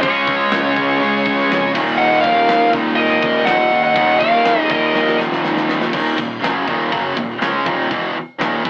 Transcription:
0.02 0.45 C#2 loud
0.02 0.98 C#3 loud
0.02 1.00 G#3 loud
0.02 1.01 C#4 loud
0.02 1.70 G#4 medium
0.02 1.70 C#5 medium
0.02 kick loud
0.02 open hi-hat medium
0.27 kick medium
0.27 open hi-hat medium
0.51 0.72 C#2 loud
0.51 snare loud
0.51 open hi-hat medium
0.76 0.97 C#2 medium
0.76 kick medium
0.76 open hi-hat medium
1.00 1.42 C#2 loud
1.00 1.73 C#3 medium
1.00 1.73 G#3 medium
1.00 1.74 C#4 medium
1.00 open hi-hat medium
1.26 kick medium
1.26 open hi-hat medium
1.39 snare soft
1.49 1.70 F2 medium
1.49 snare loud
1.49 open hi-hat medium
1.73 1.96 D#1 loud
1.73 2.74 D#2 loud
1.73 2.72 A#2 loud
1.73 2.72 D#3 loud
1.73 kick loud
1.73 crash loud
1.98 2.20 D#1 loud
1.98 2.22 D#5 medium
1.98 2.21 F#5 loud
2.21 2.45 D#1 loud
2.21 2.69 A#4 medium
2.21 2.68 F5 loud
2.21 kick medium
2.21 open hi-hat medium
2.48 2.90 C#2 loud
2.48 snare loud
2.48 open hi-hat loud
2.72 3.94 D#2 medium
2.72 3.70 A#2 medium
2.72 3.97 D#3 medium
2.72 kick medium
2.72 open hi-hat medium
2.96 3.19 G#1 loud
2.96 3.43 A#4 medium
2.96 3.47 D#5 loud
2.96 open hi-hat loud
3.10 snare soft
3.22 3.43 C#2 loud
3.22 kick medium
3.22 open hi-hat medium
3.45 3.68 C#2 medium
3.45 3.81 D#5 medium
3.45 3.83 F#5 loud
3.45 snare loud
3.45 open hi-hat medium
3.71 3.93 C#2 medium
3.71 open hi-hat medium
3.84 4.18 D#5 medium
3.84 4.18 F#5 medium
3.95 4.38 D#1 loud
3.95 4.92 D#2 medium
3.95 4.93 A#2 loud
3.95 4.94 D#3 loud
3.95 kick loud
3.95 open hi-hat medium
4.20 4.67 A#4 medium
4.20 4.71 F5 loud
4.20 kick medium
4.20 open hi-hat medium
4.45 4.66 D#1 loud
4.45 snare loud
4.45 open hi-hat medium
4.70 4.91 D#1 medium
4.70 5.16 A#4 medium
4.70 5.16 D#5 medium
4.70 kick medium
4.70 open hi-hat medium
4.93 5.37 D#1 loud
4.93 5.91 D#2 medium
4.93 5.92 A#2 medium
4.93 5.92 D#3 medium
4.93 snare medium
5.07 snare medium
5.20 snare medium
5.32 snare medium
5.45 5.86 C#2 medium
5.45 snare medium
5.57 snare medium
5.69 snare loud
5.81 snare loud
5.92 6.16 D#1 loud
5.92 6.16 D#2 medium
5.92 6.16 A#2 medium
5.92 6.17 D#3 loud
5.92 kick loud
5.92 crash loud
6.17 6.41 D#1 medium
6.17 6.37 D#2 medium
6.17 6.37 A#2 medium
6.17 kick medium
6.17 open hi-hat medium
6.42 6.65 F#1 loud
6.42 6.66 F#2 medium
6.42 6.66 C#3 medium
6.42 6.66 F#3 loud
6.42 snare loud
6.42 open hi-hat medium
6.67 6.90 D#1 medium
6.67 6.91 D#2 loud
6.67 6.91 A#2 medium
6.67 6.91 D#3 loud
6.67 kick loud
6.67 open hi-hat medium
6.91 7.15 F#1 medium
6.91 7.15 F#2 medium
6.91 7.15 C#3 loud
6.91 7.16 F#3 loud
6.91 kick loud
6.91 open hi-hat medium
7.17 7.39 D#1 medium
7.17 7.36 D#2 medium
7.17 7.36 A#2 medium
7.17 kick loud
7.17 open hi-hat medium
7.41 7.64 C#2 medium
7.41 7.65 C#3 loud
7.41 7.65 G#3 loud
7.41 7.65 C#4 loud
7.41 snare loud
7.41 open hi-hat medium
7.65 7.89 D#1 medium
7.65 7.89 D#2 medium
7.65 7.89 A#2 loud
7.65 7.90 D#3 loud
7.65 kick loud
7.65 open hi-hat medium
7.90 8.14 E1 medium
7.90 8.14 E2 loud
7.90 8.14 B2 medium
7.90 8.14 E3 loud
7.90 kick loud
7.90 open hi-hat medium
8.16 muted fingered electric bass stroke soft
8.16 muted distorted electric guitar stroke medium
8.16 open hi-hat soft
8.40 8.63 D#1 loud
8.40 8.64 D#2 loud
8.40 8.64 A#2 medium
8.40 8.64 D#3 loud
8.40 snare loud
8.40 open hi-hat medium
8.65 8.70 E1 medium
8.65 8.70 E2 medium
8.65 8.70 B2 loud
8.65 8.70 E3 loud
8.65 kick loud
8.65 open hi-hat medium

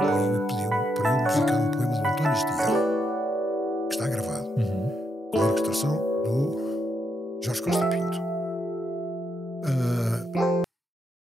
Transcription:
0.00 1.33 G3 medium
0.00 1.34 D4 medium
0.00 0.23 C#5 medium
0.04 1.35 A4 medium
0.04 0.13 A#4 medium
0.04 0.39 F#5 medium
0.13 1.39 B4 medium
0.71 1.03 F#5 medium
0.71 1.03 B5 medium
1.05 1.24 E5 medium
1.05 1.24 A5 medium
1.25 1.39 C#5 medium
1.25 1.47 F#5 medium
1.34 2.66 D3 medium
1.34 2.67 D4 medium
1.34 2.68 E4 medium
1.40 2.04 C#5 medium
1.40 1.48 F5 medium
1.48 2.04 F#5 medium
2.05 2.24 F#5 medium
2.05 2.24 B5 medium
2.25 2.57 E5 medium
2.25 2.56 A5 medium
2.59 2.90 C#5 medium
2.59 2.90 F#5 medium
2.68 5.32 A3 medium
2.68 5.33 E4 medium
2.72 5.34 G4 medium
2.72 5.35 B4 medium
2.72 5.36 D5 medium
5.34 7.65 A3 medium
5.34 7.66 E4 medium
5.38 7.67 G4 medium
5.38 7.68 B4 medium
5.38 7.69 C#5 medium
7.67 10.32 F3 medium
7.67 10.33 F4 medium
7.71 10.34 G4 medium
7.71 10.35 A4 medium
7.71 7.81 D#5 medium
7.82 10.39 E5 medium
10.35 10.64 F3 medium
10.35 10.64 F4 medium
10.35 10.64 G4 medium
10.40 10.64 A4 medium
10.40 10.64 C5 medium

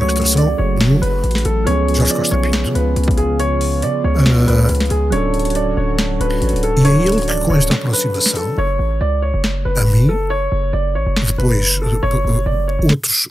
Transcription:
0.00 0.55 C#2 loud
0.00 1.61 F#3 medium
0.00 1.63 F#3 medium
0.00 1.62 A3 medium
0.00 1.63 A3 medium
0.00 1.63 C#4 medium
0.00 1.64 F#4 medium
0.00 1.63 G#4 medium
0.00 0.35 C#5 loud
0.16 closed hi-hat medium
0.16 open hi-hat medium
0.21 closed hi-hat medium
0.27 closed hi-hat medium
0.32 closed hi-hat soft
0.37 0.57 D5 medium
0.37 closed hi-hat medium
0.58 1.00 F#1 loud
0.58 0.99 C#5 medium
0.81 finger snap medium
0.81 snare loud
1.02 1.23 F#1 loud
1.02 1.42 B4 medium
1.02 closed hi-hat medium
1.24 1.44 A1 loud
1.24 closed hi-hat soft
1.31 closed hi-hat medium
1.35 snare medium
1.35 closed hi-hat medium
1.45 1.66 A1 loud
1.45 1.65 A4 medium
1.45 closed hi-hat medium
1.64 2.08 C#2 loud
1.64 5.09 C#3 medium
1.64 5.07 F3 medium
1.64 5.08 B3 medium
1.64 5.09 B3 medium
1.64 5.09 C#4 medium
1.64 5.09 F4 medium
1.64 2.07 C#5 loud
1.64 closed hi-hat medium
1.70 5.10 G#4 medium
1.88 closed hi-hat soft
1.94 closed hi-hat medium
2.00 closed hi-hat medium
2.05 closed hi-hat medium
2.10 2.30 D5 medium
2.10 closed hi-hat medium
2.31 2.66 B1 loud
2.31 2.72 C#5 medium
2.53 finger snap medium
2.53 snare loud
2.53 closed hi-hat medium
2.65 2.74 C#3 loud
2.75 2.95 C#2 loud
2.75 3.15 B4 medium
2.75 closed hi-hat medium
2.96 3.84 C#2 loud
2.96 closed hi-hat medium
3.04 closed hi-hat medium
3.08 kick medium
3.08 closed hi-hat medium
3.17 3.37 G#4 medium
3.17 closed hi-hat medium
3.40 3.80 C#5 loud
3.40 closed hi-hat medium
3.61 open hi-hat medium
3.82 4.03 C#3 loud
3.82 4.03 D5 medium
3.82 closed hi-hat medium
4.04 4.46 C#2 loud
4.04 4.45 C#5 medium
4.26 finger snap medium
4.26 snare loud
4.47 4.68 C#2 loud
4.47 4.88 B4 medium
4.47 closed hi-hat medium
4.69 4.90 C#2 loud
4.69 closed hi-hat medium
4.75 closed hi-hat medium
4.80 snare medium
4.80 closed hi-hat medium
4.86 closed hi-hat soft
4.90 5.11 C#2 loud
4.90 5.10 G#4 medium
4.90 closed hi-hat medium
5.10 5.74 D1 loud
5.10 8.54 D3 medium
5.10 8.53 F#3 medium
5.10 8.54 C#4 medium
5.10 8.55 D4 medium
5.10 8.54 F#4 medium
5.10 8.54 C#5 medium
5.10 5.53 C#5 loud
5.10 closed hi-hat medium
5.16 8.56 A4 medium
5.34 closed hi-hat soft
5.39 closed hi-hat medium
5.45 closed hi-hat medium
5.50 closed hi-hat medium
5.55 5.75 D5 medium
5.55 closed hi-hat medium
5.77 6.18 D1 loud
5.77 6.17 C#5 medium
5.98 finger snap medium
5.98 snare loud
5.98 closed hi-hat medium
6.20 6.41 D1 loud
6.20 6.61 B4 medium
6.20 closed hi-hat medium
6.42 6.53 A1 loud
6.42 closed hi-hat medium
6.49 closed hi-hat medium
6.53 7.46 D1 loud
6.53 closed hi-hat medium
6.63 6.83 A4 medium
6.63 closed hi-hat medium
6.85 7.25 C#5 loud
6.85 closed hi-hat medium
7.06 closed hi-hat medium
7.06 open hi-hat medium
7.12 closed hi-hat medium
7.18 closed hi-hat medium
7.23 closed hi-hat soft
7.28 7.48 D5 medium
7.28 closed hi-hat medium
7.50 7.70 D1 loud
7.50 7.90 C#5 medium
7.71 finger snap medium
7.71 snare loud
7.93 8.34 B4 medium
7.93 closed hi-hat medium
8.14 closed hi-hat soft
8.22 closed hi-hat medium
8.26 snare medium
8.26 closed hi-hat medium
8.36 8.56 A4 medium
8.36 closed hi-hat medium
8.58 8.78 F#1 loud
8.58 8.98 C#5 loud
8.79 9.00 A1 loud
9.01 9.32 C#2 loud
9.01 9.20 D5 medium
9.22 9.63 C#5 medium
9.34 9.64 F#1 loud
9.44 finger snap medium
9.44 snare loud
9.65 10.48 F#1 loud
9.65 10.06 B4 medium
10.09 10.28 A4 medium
10.30 10.71 C#5 loud
10.52 10.72 F#1 loud
10.73 10.96 F#1 loud
10.73 10.93 D5 medium
10.95 11.06 A1 loud
10.95 11.36 C#5 medium
11.06 11.37 F#1 loud
11.16 finger snap medium
11.16 snare loud
11.38 12.00 F#1 loud
11.38 11.79 B4 medium
11.82 12.01 A4 medium
12.03 12.24 F#1 loud
12.03 12.43 C#5 loud
12.24 12.45 F#1 loud
12.46 12.78 F#1 loud
12.46 12.66 D5 medium
12.68 12.94 C#5 medium
12.79 12.94 F#1 loud
12.89 finger snap medium
12.89 snare loud

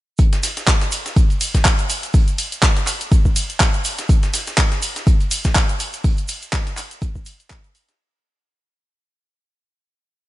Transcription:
0.18 kick loud
0.18 closed hi-hat medium
0.18 shaker soft
0.33 snare soft
0.33 closed hi-hat medium
0.33 shaker soft
0.43 snare soft
0.43 closed hi-hat medium
0.43 open hi-hat loud
0.43 ride medium
0.43 shaker medium
0.57 snare soft
0.57 closed hi-hat medium
0.57 shaker soft
0.68 kick loud
0.68 snare loud
0.68 clap loud
0.68 closed hi-hat medium
0.68 shaker soft
0.81 snare medium
0.81 closed hi-hat soft
0.81 shaker soft
0.92 closed hi-hat medium
0.92 open hi-hat medium
0.92 ride medium
0.92 shaker medium
1.06 snare soft
1.06 closed hi-hat medium
1.06 shaker soft
1.16 kick loud
1.16 closed hi-hat medium
1.16 shaker soft
1.30 closed hi-hat soft
1.30 shaker soft
1.41 closed hi-hat medium
1.41 open hi-hat loud
1.41 ride medium
1.41 shaker medium
1.55 kick medium
1.55 snare medium
1.55 closed hi-hat medium
1.55 shaker soft
1.65 kick loud
1.65 snare loud
1.65 clap loud
1.65 closed hi-hat medium
1.65 shaker medium
1.79 closed hi-hat medium
1.79 shaker soft
1.90 closed hi-hat medium
1.90 open hi-hat medium
1.90 ride medium
1.90 shaker loud
2.03 closed hi-hat soft
2.03 closed hi-hat medium
2.03 shaker soft
2.14 kick loud
2.14 open hi-hat medium
2.14 shaker medium
2.28 closed hi-hat medium
2.28 shaker soft
2.38 closed hi-hat medium
2.38 open hi-hat loud
2.38 ride medium
2.38 shaker loud
2.52 closed hi-hat medium
2.52 shaker soft
2.63 kick loud
2.63 snare loud
2.63 clap loud
2.63 closed hi-hat medium
2.63 shaker medium
2.77 snare soft
2.77 closed hi-hat soft
2.77 shaker soft
2.87 clap soft
2.87 closed hi-hat medium
2.87 open hi-hat loud
2.87 ride medium
2.87 shaker loud
3.00 closed hi-hat medium
3.00 shaker soft
3.12 kick loud
3.12 closed hi-hat medium
3.12 shaker soft
3.25 kick medium
3.25 shaker soft
3.36 closed hi-hat medium
3.36 open hi-hat loud
3.36 ride medium
3.36 shaker medium
3.50 closed hi-hat medium
3.50 shaker soft
3.60 kick loud
3.60 snare loud
3.60 clap loud
3.60 closed hi-hat medium
3.60 shaker medium
3.74 closed hi-hat medium
3.74 shaker soft
3.85 closed hi-hat medium
3.85 open hi-hat loud
3.85 ride medium
3.85 shaker loud
3.98 snare medium
3.98 closed hi-hat medium
3.98 shaker soft
4.09 kick loud
4.09 closed hi-hat medium
4.09 shaker medium
4.23 snare soft
4.23 closed hi-hat medium
4.23 shaker soft
4.34 snare soft
4.34 closed hi-hat medium
4.34 open hi-hat loud
4.34 ride medium
4.34 shaker loud
4.47 snare soft
4.47 closed hi-hat medium
4.47 shaker soft
4.58 kick loud
4.58 snare loud
4.58 clap loud
4.58 closed hi-hat medium
4.58 shaker medium
4.72 snare medium
4.72 closed hi-hat soft
4.72 shaker soft
4.82 closed hi-hat medium
4.82 open hi-hat loud
4.82 ride medium
4.82 shaker loud
4.96 snare soft
4.96 closed hi-hat medium
4.96 shaker soft
5.07 kick loud
5.07 closed hi-hat medium
5.07 shaker soft
5.20 closed hi-hat soft
5.20 shaker soft
5.31 closed hi-hat medium
5.31 open hi-hat loud
5.31 ride medium
5.31 shaker loud
5.44 kick medium
5.44 snare medium
5.44 closed hi-hat medium
5.44 shaker soft
5.55 kick loud
5.55 snare loud
5.55 clap loud
5.55 closed hi-hat medium
5.55 shaker medium
5.69 closed hi-hat medium
5.69 shaker soft
5.80 closed hi-hat medium
5.80 open hi-hat loud
5.80 ride medium
5.80 shaker medium
5.93 closed hi-hat soft
5.93 closed hi-hat medium
5.93 shaker soft
6.04 kick loud
6.04 open hi-hat medium
6.04 shaker medium
6.17 closed hi-hat medium
6.17 shaker soft
6.28 closed hi-hat medium
6.28 open hi-hat loud
6.28 ride medium
6.28 shaker medium
6.42 closed hi-hat medium
6.42 shaker soft
6.53 kick loud
6.53 snare loud
6.53 clap loud
6.53 closed hi-hat medium
6.53 shaker medium
6.67 snare soft
6.67 closed hi-hat soft
6.67 shaker soft
6.77 clap soft
6.77 closed hi-hat medium
6.77 open hi-hat loud
6.77 ride medium
6.77 shaker loud
6.91 closed hi-hat medium
6.91 shaker soft
7.02 kick loud
7.02 closed hi-hat medium
7.02 shaker medium
7.15 kick medium
7.15 shaker soft
7.26 closed hi-hat medium
7.26 open hi-hat loud
7.26 ride medium
7.26 shaker loud
7.40 closed hi-hat medium
7.40 shaker soft
7.50 kick loud
7.50 snare loud
7.50 clap loud
7.50 closed hi-hat medium
7.50 shaker medium
7.64 closed hi-hat medium
7.64 shaker soft
7.75 closed hi-hat medium
7.75 open hi-hat loud
7.75 ride medium
7.75 shaker medium
7.88 snare medium
7.88 closed hi-hat medium
7.88 shaker soft

